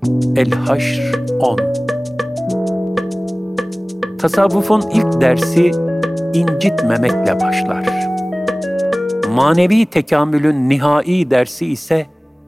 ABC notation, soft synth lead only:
X:1
M:4/4
L:1/16
Q:"Swing 16ths" 1/4=98
K:F#mix
V:1 name="Soft synth lead"
z4 =d2 c2 B2 c2 d3 e- | e4- e z8 z3 | z4 B2 c4- c d3 e2 | f2 f4 d2 c2 A4 z2 |]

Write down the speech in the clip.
El-Haşr 10 Tasavvufun ilk dersi incitmemekle başlar. Manevi tekamülün nihai dersi ise